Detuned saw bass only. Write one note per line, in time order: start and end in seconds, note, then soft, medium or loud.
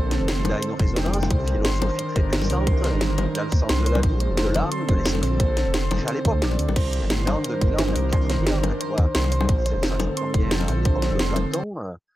0.00 0.19 A#1 medium
0.21 0.44 F1 medium
0.45 0.54 F1 medium
0.80 1.29 F1 medium
1.31 1.55 C2 loud
1.57 1.81 G1 medium
1.82 1.90 G1 medium
2.16 2.49 G1 medium
2.50 2.92 C2 medium
2.93 3.17 G1 medium
3.18 3.26 G1 medium
3.52 3.60 D#2 loud
3.69 4.02 C2 medium
4.03 4.28 A#1 loud
4.30 4.53 F1 medium
4.54 4.63 F1 medium
4.89 5.22 F1 medium
5.23 5.65 A#1 medium
5.66 5.90 F1 medium
5.91 5.99 F1 medium
6.25 6.44 D2 loud
6.42 6.58 A#1 medium
6.59 6.67 D2 loud
6.68 6.75 A#1 loud
6.76 7.01 C2 loud
7.02 7.26 G1 medium
7.27 7.36 G1 medium
7.61 7.94 G1 medium
7.95 8.37 C2 medium
8.39 8.62 G1 medium
8.64 8.72 G1 medium
8.98 9.06 D#2 loud
9.15 9.48 C2 medium
9.49 9.74 A#1 loud
9.75 9.99 F1 medium
10.00 10.08 F1 medium
10.34 10.67 F1 medium
10.68 11.10 A#1 medium
11.11 11.35 F1 medium
11.37 11.45 F1 loud